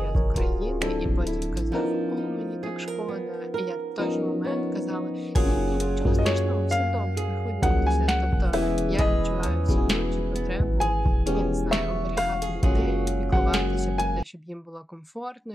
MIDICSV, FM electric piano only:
0, 0, Header, 1, 2, 480
1, 0, Start_track
1, 0, Key_signature, 6, "major"
1, 0, Tempo, 909091
1, 908, Time_signature, 4, 2, 24, 8
1, 7512, End_track
2, 0, Start_track
2, 0, Title_t, "FM electric piano"
2, 0, Program_c, 0, 5
2, 0, Control_c, 0, 64, 127
2, 0, Note_on_c, 0, 54, 79
2, 0, Note_on_c, 0, 58, 70
2, 0, Note_on_c, 0, 61, 71
2, 0, Note_on_c, 0, 65, 74
2, 0, Note_on_c, 0, 68, 90
2, 0, Note_on_c, 0, 75, 64
2, 75, Note_off_c, 0, 75, 0
2, 83, Note_on_c, 0, 73, 63
2, 87, Note_on_c, 0, 70, 58
2, 185, Note_off_c, 0, 73, 0
2, 187, Note_off_c, 0, 70, 0
2, 194, Note_on_c, 0, 70, 70
2, 198, Note_on_c, 0, 66, 60
2, 314, Note_off_c, 0, 70, 0
2, 317, Note_off_c, 0, 66, 0
2, 324, Note_off_c, 0, 68, 0
2, 324, Note_on_c, 0, 68, 59
2, 327, Note_off_c, 0, 65, 0
2, 327, Note_on_c, 0, 65, 51
2, 427, Note_off_c, 0, 54, 0
2, 427, Note_on_c, 0, 54, 70
2, 430, Note_on_c, 0, 60, 70
2, 433, Note_on_c, 0, 62, 65
2, 435, Control_c, 0, 64, 0
2, 436, Note_off_c, 0, 61, 0
2, 436, Note_on_c, 0, 64, 69
2, 439, Note_on_c, 0, 69, 86
2, 440, Note_off_c, 0, 58, 0
2, 518, Control_c, 0, 64, 127
2, 549, Note_off_c, 0, 68, 0
2, 551, Note_off_c, 0, 65, 0
2, 746, Note_off_c, 0, 54, 0
2, 747, Note_off_c, 0, 60, 0
2, 749, Note_off_c, 0, 62, 0
2, 750, Note_off_c, 0, 64, 0
2, 752, Note_off_c, 0, 69, 0
2, 910, Note_on_c, 0, 52, 66
2, 913, Note_on_c, 0, 59, 75
2, 915, Control_c, 0, 64, 0
2, 915, Note_on_c, 0, 61, 74
2, 919, Note_on_c, 0, 63, 72
2, 923, Note_on_c, 0, 70, 93
2, 945, Note_on_c, 0, 53, 80
2, 946, Note_off_c, 0, 52, 0
2, 1017, Control_c, 0, 64, 127
2, 1543, Note_off_c, 0, 59, 0
2, 1544, Note_off_c, 0, 61, 0
2, 1546, Note_off_c, 0, 63, 0
2, 1548, Note_off_c, 0, 70, 0
2, 1559, Note_off_c, 0, 53, 0
2, 2107, Note_on_c, 0, 53, 84
2, 2110, Note_on_c, 0, 59, 74
2, 2112, Note_on_c, 0, 61, 73
2, 2116, Note_on_c, 0, 63, 72
2, 2118, Note_on_c, 0, 70, 84
2, 2270, Note_off_c, 0, 53, 0
2, 2272, Note_off_c, 0, 59, 0
2, 2273, Note_off_c, 0, 61, 0
2, 2275, Note_off_c, 0, 63, 0
2, 2276, Note_off_c, 0, 70, 0
2, 2350, Note_on_c, 0, 53, 71
2, 2352, Note_on_c, 0, 59, 65
2, 2355, Note_on_c, 0, 61, 63
2, 2358, Note_on_c, 0, 63, 66
2, 2362, Note_on_c, 0, 73, 77
2, 2667, Note_off_c, 0, 53, 0
2, 2668, Note_off_c, 0, 59, 0
2, 2670, Note_off_c, 0, 61, 0
2, 2671, Note_off_c, 0, 63, 0
2, 2673, Note_off_c, 0, 73, 0
2, 2827, Note_on_c, 0, 54, 91
2, 2831, Note_on_c, 0, 58, 82
2, 2833, Note_on_c, 0, 61, 85
2, 2834, Control_c, 0, 64, 0
2, 2836, Note_on_c, 0, 65, 79
2, 2839, Note_on_c, 0, 68, 105
2, 2927, Control_c, 0, 64, 127
2, 3062, Note_off_c, 0, 54, 0
2, 3064, Note_off_c, 0, 58, 0
2, 3065, Note_off_c, 0, 61, 0
2, 3067, Note_off_c, 0, 65, 0
2, 3068, Note_off_c, 0, 68, 0
2, 3195, Note_on_c, 0, 54, 77
2, 3198, Note_on_c, 0, 58, 66
2, 3201, Note_on_c, 0, 61, 70
2, 3205, Note_on_c, 0, 65, 70
2, 3207, Note_on_c, 0, 68, 79
2, 3738, Note_off_c, 0, 54, 0
2, 3739, Note_off_c, 0, 58, 0
2, 3741, Note_off_c, 0, 61, 0
2, 3743, Note_off_c, 0, 65, 0
2, 3743, Note_off_c, 0, 68, 0
2, 4027, Note_on_c, 0, 54, 77
2, 4030, Note_on_c, 0, 58, 72
2, 4031, Note_on_c, 0, 61, 69
2, 4035, Note_on_c, 0, 53, 67
2, 4039, Note_on_c, 0, 68, 87
2, 4497, Note_off_c, 0, 54, 0
2, 4498, Note_off_c, 0, 58, 0
2, 4499, Note_off_c, 0, 61, 0
2, 4501, Note_off_c, 0, 53, 0
2, 4503, Note_off_c, 0, 68, 0
2, 4507, Note_on_c, 0, 52, 84
2, 4510, Note_on_c, 0, 56, 72
2, 4514, Control_c, 0, 64, 0
2, 4514, Note_on_c, 0, 59, 73
2, 4516, Note_on_c, 0, 61, 74
2, 4519, Note_on_c, 0, 67, 70
2, 4551, Note_off_c, 0, 67, 0
2, 4553, Note_on_c, 0, 68, 92
2, 4608, Control_c, 0, 64, 127
2, 4988, Note_off_c, 0, 52, 0
2, 4989, Note_off_c, 0, 56, 0
2, 4991, Note_off_c, 0, 59, 0
2, 4992, Note_off_c, 0, 61, 0
2, 5010, Note_off_c, 0, 68, 0
2, 5117, Note_on_c, 0, 52, 73
2, 5119, Note_on_c, 0, 56, 68
2, 5122, Note_on_c, 0, 59, 71
2, 5124, Note_on_c, 0, 61, 69
2, 5127, Note_on_c, 0, 66, 65
2, 5154, Note_off_c, 0, 66, 0
2, 5162, Note_on_c, 0, 68, 81
2, 5658, Note_off_c, 0, 52, 0
2, 5659, Note_off_c, 0, 56, 0
2, 5661, Note_off_c, 0, 59, 0
2, 5662, Note_off_c, 0, 61, 0
2, 5681, Note_off_c, 0, 68, 0
2, 5946, Note_on_c, 0, 52, 79
2, 5949, Note_on_c, 0, 56, 73
2, 5952, Note_on_c, 0, 59, 70
2, 5955, Note_on_c, 0, 61, 70
2, 5957, Note_on_c, 0, 67, 68
2, 5990, Note_off_c, 0, 67, 0
2, 5992, Note_on_c, 0, 68, 83
2, 6416, Note_off_c, 0, 52, 0
2, 6418, Note_off_c, 0, 56, 0
2, 6419, Note_off_c, 0, 59, 0
2, 6421, Note_off_c, 0, 61, 0
2, 6440, Note_off_c, 0, 68, 0
2, 6668, Note_on_c, 0, 65, 75
2, 6671, Note_on_c, 0, 56, 71
2, 6674, Note_on_c, 0, 58, 69
2, 6675, Control_c, 0, 64, 0
2, 6678, Note_on_c, 0, 61, 72
2, 6680, Note_on_c, 0, 66, 83
2, 6766, Control_c, 0, 64, 127
2, 6903, Note_off_c, 0, 65, 0
2, 6904, Note_off_c, 0, 56, 0
2, 6906, Note_off_c, 0, 58, 0
2, 6908, Note_off_c, 0, 61, 0
2, 6909, Note_off_c, 0, 66, 0
2, 7037, Note_on_c, 0, 54, 79
2, 7039, Note_on_c, 0, 56, 72
2, 7044, Note_on_c, 0, 58, 74
2, 7046, Note_on_c, 0, 61, 70
2, 7049, Note_on_c, 0, 66, 82
2, 7512, Note_off_c, 0, 54, 0
2, 7512, Note_off_c, 0, 56, 0
2, 7512, Note_off_c, 0, 58, 0
2, 7512, Note_off_c, 0, 61, 0
2, 7512, Note_off_c, 0, 66, 0
2, 7512, End_track
0, 0, End_of_file